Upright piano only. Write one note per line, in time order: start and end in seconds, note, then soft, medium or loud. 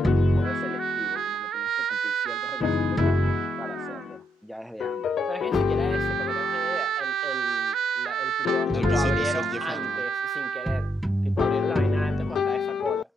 0.03 1.15 E3 medium
0.03 1.15 G#3 medium
0.03 1.16 B3 medium
0.03 1.16 F#4 medium
2.60 2.91 E3 medium
2.60 2.91 G#3 medium
2.60 2.91 B3 medium
2.60 2.92 D#4 medium
2.96 4.07 E3 medium
2.96 4.08 G#3 medium
2.96 4.08 B3 medium
2.96 3.06 E4 medium
3.05 4.12 F#4 medium
4.80 5.03 F#4 medium
4.80 5.02 B4 medium
5.03 5.17 A#4 medium
5.03 5.16 D#5 medium
5.17 5.39 G#4 medium
5.17 5.39 C#5 medium
5.40 5.75 F#4 medium
5.40 5.75 B4 medium
5.51 6.72 F3 medium
5.51 6.72 A3 medium
5.51 6.73 C4 medium
5.51 6.73 G4 loud
8.45 8.76 F3 medium
8.45 8.76 A3 medium
8.45 8.77 C4 medium
8.45 8.77 G4 medium
8.82 9.93 F3 medium
8.82 9.93 A3 medium
8.82 9.94 C4 medium
8.82 9.94 F4 medium
11.37 11.68 F3 medium
11.37 11.69 A3 medium
11.37 11.69 C4 medium
11.37 11.70 G4 loud
11.75 13.03 G3 soft
11.75 13.03 A3 soft
11.75 13.03 B3 medium
11.75 12.37 F#4 medium
12.35 12.77 G4 loud
12.80 12.85 G#4 medium
12.86 13.03 A4 medium